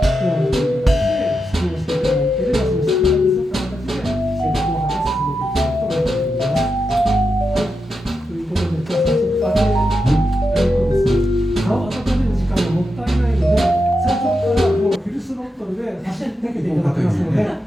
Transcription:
0.02 upright bass C3, vibraphone E5, brush sweep, kick, snare, crash
0.37 vibraphone G4
0.52 upright bass B2, vibraphone B4, kick, snare, hi-hat pedal
0.86 vibraphone E5, kick, ride
1.01 upright bass G2, brush sweep
1.53 upright bass E2, kick, snare, hi-hat pedal
1.88 vibraphone B4, snare
2.03 upright bass A1, vibraphone C5, brush sweep, kick, snare
2.38 vibraphone B4
2.53 upright bass C2, vibraphone A4, kick, snare, hi-hat pedal
2.87 vibraphone F#4, muted upright bass stroke, snare
3.03 upright bass D2, brush sweep, kick, snare
3.37 muted upright bass stroke
3.54 upright bass B1, kick, snare, hi-hat pedal
3.88 snare
4.04 upright bass G1, vibraphone E5, brush sweep, kick, snare
4.40 vibraphone F#5
4.54 upright bass A1, vibraphone G5, kick, snare, hi-hat pedal
4.89 vibraphone A5, snare
5.04 upright bass B1, vibraphone B5, brush sweep, kick, snare
5.42 vibraphone G5
5.55 upright bass D2, vibraphone E5, kick, snare, hi-hat pedal
5.90 vibraphone B4, snare
6.05 upright bass A#1, vibraphone C5, brush sweep, kick, snare
6.40 vibraphone E5, snare
6.55 upright bass G1, vibraphone G5, kick, snare, hi-hat pedal
6.89 vibraphone F5, snare
7.05 upright bass G#1, vibraphone F#5, brush sweep, kick, snare
7.41 vibraphone D5
7.55 upright bass A#1, kick, snare, hi-hat pedal
7.90 snare
8.05 upright bass D#2, brush sweep, kick, snare
8.39 muted upright bass stroke
8.55 upright bass F2, kick, snare, hi-hat pedal
8.89 vibraphone C5, snare
9.05 upright bass D#2, vibraphone A#4, brush sweep, kick, snare
9.42 vibraphone D#5
9.55 upright bass G#1, vibraphone G5, kick, snare, hi-hat pedal
9.75 vibraphone A#5
9.90 vibraphone G#5, snare
10.05 upright bass G1, vibraphone G5, brush sweep, kick, snare
10.42 vibraphone D5
10.56 upright bass F1, vibraphone B4, kick, snare, hi-hat pedal
10.91 vibraphone G4
11.05 upright bass G1, vibraphone F4, brush sweep, kick, snare
11.56 upright bass A1, kick, snare, hi-hat pedal
11.73 upright bass G1
11.90 upright bass F1, snare
12.06 upright bass F#1, brush sweep, kick, snare
12.56 upright bass A#1, kick, snare, hi-hat pedal
13.06 upright bass C#2, brush sweep, kick, snare
13.42 vibraphone D#5
13.57 upright bass F2, kick, snare, hi-hat pedal
13.93 vibraphone F#5
14.07 upright bass G2, vibraphone G5, brush sweep, kick, snare
14.25 vibraphone D#5
14.43 vibraphone A#4
14.56 upright bass F2, vibraphone G4, kick, snare, hi-hat pedal
14.91 snare

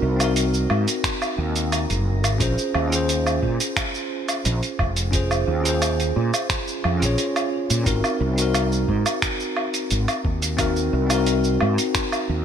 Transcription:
Already playing: tine electric piano C4 D#4 F#4 A#4
0.02 fretless electric bass C2
0.16 tine electric piano C4 D#4, closed hi-hat, low woodblock, shaker
0.22 tine electric piano F#4 A#4
0.36 closed hi-hat, shaker
0.54 shaker
0.70 fretless electric bass G#2, low woodblock
0.88 closed hi-hat, shaker
1.04 finger snap, kick, closed hi-hat, shaker
1.22 low woodblock, shaker
1.38 fretless electric bass D#2
1.56 closed hi-hat, shaker
1.72 closed hi-hat, low woodblock, shaker
1.90 fretless electric bass F#1, closed hi-hat, shaker
2.24 fretless electric bass G#1, closed hi-hat, low woodblock, shaker
2.38 fretless electric bass A#1, tine electric piano C#4 F4 G#4, kick, closed hi-hat, shaker
2.43 tine electric piano C5
2.58 shaker
2.74 fretless electric bass D#2, low woodblock
2.88 tine electric piano C#4 F4
2.92 tine electric piano G#4 C5, closed hi-hat, shaker
3.09 closed hi-hat, shaker
3.27 low woodblock, shaker
3.43 fretless electric bass A#2, kick
3.60 closed hi-hat, shaker
3.77 finger snap, kick, closed hi-hat, low woodblock, shaker
3.94 shaker
4.28 closed hi-hat, low woodblock, shaker
4.45 fretless electric bass A#1, closed hi-hat, shaker
4.63 closed hi-hat, shaker
4.79 fretless electric bass F1, kick, low woodblock
4.96 closed hi-hat, shaker
5.11 tine electric piano C#4 F4 G#4, kick, closed hi-hat, shaker
5.15 tine electric piano C5
5.31 low woodblock, shaker
5.47 fretless electric bass D#2
5.61 tine electric piano C#4 F4
5.65 tine electric piano G#4 C5, closed hi-hat, shaker
5.82 closed hi-hat, low woodblock, shaker
6.00 closed hi-hat, shaker
6.16 fretless electric bass A#2
6.34 closed hi-hat, low woodblock, shaker
6.50 finger snap, kick, closed hi-hat, shaker
6.68 shaker
6.84 fretless electric bass F2, low woodblock
6.97 tine electric piano C#4 F4
7.02 fretless electric bass A#1, tine electric piano G#4 C#5, closed hi-hat, shaker
7.18 closed hi-hat, shaker
7.36 closed hi-hat, low woodblock, shaker
7.70 fretless electric bass A#2, closed hi-hat, shaker
7.84 fretless electric bass G#1, tine electric piano C4 D#4 F#4 A#4, kick, closed hi-hat, shaker
8.04 low woodblock, shaker
8.20 fretless electric bass C2
8.34 tine electric piano C4 D#4
8.38 tine electric piano F#4 A#4, closed hi-hat, shaker
8.54 closed hi-hat, low woodblock, shaker
8.72 shaker
8.88 fretless electric bass G#2, kick
9.06 closed hi-hat, low woodblock, shaker
9.22 finger snap, kick, closed hi-hat, shaker
9.40 shaker
9.56 low woodblock
9.74 closed hi-hat, shaker
9.91 fretless electric bass G#1, closed hi-hat, shaker
10.08 closed hi-hat, low woodblock, shaker
10.25 fretless electric bass D#2, kick
10.42 closed hi-hat, shaker
10.57 tine electric piano C4 D#4 F#4 A#4, kick, closed hi-hat, low woodblock, shaker
10.76 shaker
10.93 fretless electric bass C2
11.07 tine electric piano C4 D#4, closed hi-hat, low woodblock, shaker
11.12 tine electric piano F#4 A#4
11.26 closed hi-hat, shaker
11.44 shaker
11.61 fretless electric bass G#2, low woodblock
11.78 closed hi-hat, shaker
11.95 finger snap, kick, closed hi-hat, shaker
12.12 low woodblock, shaker
12.29 fretless electric bass D#2

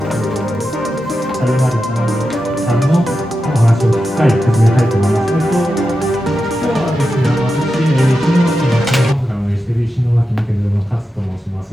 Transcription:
Already playing: analog synth pad D#3 G3 A#3 G4 D5, synth bell C5, analog synth lead C5, riser
0.00 supersaw synth G3 D4 D#4 A#4
0.11 analog synth bass A#1, open hi-hat
0.24 analog synth bass D#1, synth pluck G4, closed hi-hat
0.36 supersaw synth G3 D4 D#4 A#4, synth pluck G4, closed hi-hat
0.48 closed hi-hat
0.60 analog synth bass D#1, synth pluck A#4, open hi-hat
0.73 analog synth bass D#1, supersaw synth G3 D4 D#4 A#4, synth pluck D#4, closed hi-hat
0.85 synth pluck D5, closed hi-hat
0.97 synth pluck A#4, closed hi-hat
1.10 analog synth bass D#1, supersaw synth G3 D4 D#4 G4, synth pluck D#4, open hi-hat
1.22 analog synth bass D#1, closed hi-hat
1.34 synth pluck G4, closed hi-hat
1.47 supersaw synth G3 D4 D#4 A#4, open hi-hat
1.59 analog synth bass D#1, synth pluck A#4, open hi-hat
1.71 analog synth bass D#1, closed hi-hat
1.83 closed hi-hat
1.96 supersaw synth G3 D4 D#4 A#4, closed hi-hat
2.08 analog synth bass D#1, synth pluck D#4, open hi-hat
2.21 analog synth bass D#1, closed hi-hat
2.33 supersaw synth G2 G3 D4 F4 B4, analog synth pad F3 B3 G4, synth pluck D4, synth bell D5, analog synth lead D5, closed hi-hat
2.45 synth pluck B4, closed hi-hat
2.57 analog synth bass G1, synth pluck D4, open hi-hat
2.70 analog synth bass G1, supersaw synth G2 G3 D4 F4 B4, synth pluck F4, closed hi-hat
2.82 synth pluck D5, closed hi-hat
2.94 closed hi-hat
3.06 analog synth bass G1, supersaw synth G2 G3 D4 F4 G4, synth pluck B4, open hi-hat
3.19 analog synth bass G1, synth pluck G4, closed hi-hat
3.31 synth pluck G4, closed hi-hat
3.43 supersaw synth G2 G3 D4 F4 B4, synth pluck B4, closed hi-hat
3.56 analog synth bass G1, open hi-hat
3.68 analog synth bass G1, synth pluck F4, closed hi-hat
3.80 synth bell G4, analog synth lead G4, closed hi-hat
3.93 supersaw synth G2 G3 D4 F4 B4, synth pluck B4, closed hi-hat
4.05 analog synth bass F1, open hi-hat
4.17 analog synth bass G1, synth pluck G4, closed hi-hat
4.29 supersaw synth G2 G3 D4 F4 B4, synth pluck G4, closed hi-hat
4.42 closed hi-hat
4.54 analog synth bass G1, synth pluck B4, open hi-hat
4.66 analog synth bass G1, supersaw synth G2 G3 D4 F4 B4, synth pluck F4, closed hi-hat
4.79 synth pluck D5, closed hi-hat
4.91 synth pluck B4, closed hi-hat
5.03 analog synth bass G1, supersaw synth G2 G3 D4 F4 G4, synth pluck F4, open hi-hat
5.16 analog synth bass G1, closed hi-hat
5.28 synth pluck G4, closed hi-hat
5.40 supersaw synth G2 G3 D4 F4 B4, open hi-hat
5.52 analog synth bass G1, synth pluck G4, open hi-hat
5.65 analog synth bass G1, closed hi-hat
5.77 supersaw synth G2 G3 D4 F4 F5, synth pluck D4, closed hi-hat
5.89 closed hi-hat
6.01 analog synth bass G1, supersaw synth G3 D4 F4 D5, synth pluck G4, open hi-hat
6.14 analog synth bass G1, synth pluck B4, closed hi-hat
6.26 analog synth pad D#3 A#3, supersaw synth G3 D4 D#4 A#4, synth pluck D4, synth bell A#4, analog synth lead A#4, snare, closed hi-hat
6.38 synth pluck A#4, closed hi-hat
6.51 analog synth bass D#1, synth pluck D4, open hi-hat
6.63 analog synth bass D#1, supersaw synth G3 D4 D#4 A#4, synth pluck D#4, closed hi-hat
6.75 synth pluck D5, snare, closed hi-hat
6.88 closed hi-hat
7.00 analog synth bass D#1, supersaw synth G3 D4 D#4 G4, synth pluck A#4, open hi-hat
7.12 analog synth bass D#1, synth pluck G4, closed hi-hat
7.24 supersaw synth G3 D4 D#4 A#4, synth pluck D4, synth bell A#4, analog synth lead A#4, snare, closed hi-hat
7.37 synth pluck A#4, closed hi-hat
7.49 analog synth bass D#1, synth pluck D4, open hi-hat
7.61 analog synth bass D#1, supersaw synth G3 D4 D#4 A#4, synth pluck D#4, closed hi-hat
7.74 synth pluck D5, snare, closed hi-hat
7.86 closed hi-hat
7.98 analog synth bass A#1, supersaw synth G3 D4 D#4 G4, synth pluck A#4, open hi-hat
8.11 analog synth bass D#1, synth pluck G4, closed hi-hat
8.23 supersaw synth G3 D4 D#4 A#4, synth pluck D4, synth bell A#4, analog synth lead A#4, snare, closed hi-hat
8.35 synth pluck A#4, closed hi-hat
8.47 analog synth bass D#1, synth pluck D4, open hi-hat
8.60 analog synth bass D#1, supersaw synth G3 D4 D#4 A#4, synth pluck D#4, closed hi-hat
8.72 synth pluck D5, snare, closed hi-hat
8.84 closed hi-hat
8.97 analog synth bass D#1, supersaw synth G3 D4 D#4 G4, synth pluck A#4, open hi-hat
9.09 synth pluck G4, closed hi-hat

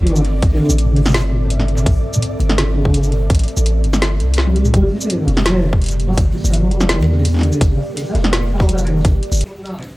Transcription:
Already playing: 808-style bass G1, ambient pad C4 A4 E5, synth texture D5
0.07 closed hi-hat
0.16 shaker
0.25 closed hi-hat
0.42 808-style bass A1, kick, closed hi-hat
0.69 808-style bass A1, shaker
0.78 closed hi-hat
0.96 808-style bass G1, closed hi-hat
1.06 snare, shaker
1.09 shaker
1.11 snare, closed hi-hat, shaker
1.20 shaker
1.50 closed hi-hat
1.60 snare
1.68 closed hi-hat
1.77 shaker
1.86 808-style bass A1, kick, closed hi-hat
2.14 shaker
2.22 closed hi-hat
2.40 808-style bass G1, closed hi-hat
2.49 snare
2.58 snare, closed hi-hat
2.85 kick
2.94 closed hi-hat
3.03 shaker
3.12 closed hi-hat
3.30 808-style bass A1, kick, closed hi-hat
3.35 closed hi-hat
3.39 closed hi-hat
3.44 closed hi-hat
3.48 closed hi-hat
3.57 808-style bass A1, shaker
3.66 closed hi-hat
3.84 808-style bass G1, closed hi-hat
3.93 snare, shaker
4.02 snare, closed hi-hat
4.20 808-style bass C2, closed hi-hat
4.34 closed hi-hat
4.38 snare
4.47 high tom
4.56 closed hi-hat
4.65 mid tom, shaker
4.73 808-style bass G1, ambient pad A#3 G4 D5, kick, closed hi-hat
5.01 shaker
5.10 closed hi-hat
5.27 808-style bass F1, closed hi-hat
5.37 snare
5.46 snare, closed hi-hat
5.73 kick
5.82 closed hi-hat
5.84 closed hi-hat
5.86 closed hi-hat
5.89 closed hi-hat, shaker
6.00 closed hi-hat
6.17 808-style bass G1, kick, closed hi-hat
6.44 808-style bass G1, shaker
6.54 closed hi-hat
6.71 808-style bass F1, closed hi-hat
6.81 snare, shaker
6.89 snare, closed hi-hat
6.99 808-style bass E2
7.25 closed hi-hat
7.34 snare
7.36 snare
7.39 snare
7.41 snare, closed hi-hat
7.52 shaker
7.61 808-style bass G1, kick, closed hi-hat
7.97 closed hi-hat
8.15 808-style bass F1, closed hi-hat
8.24 snare
8.33 snare, closed hi-hat
8.60 kick
8.69 closed hi-hat
8.78 shaker
8.87 closed hi-hat
9.05 808-style bass G1, kick, closed hi-hat
9.23 closed hi-hat
9.32 808-style bass G1, shaker
9.34 shaker
9.36 shaker
9.39 closed hi-hat, shaker

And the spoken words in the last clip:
今日は手を詰めさせていただきます。えっとこういうご時世なのでマスクしたままのトークで失礼しますけど最初だけ顔を出しましょう。な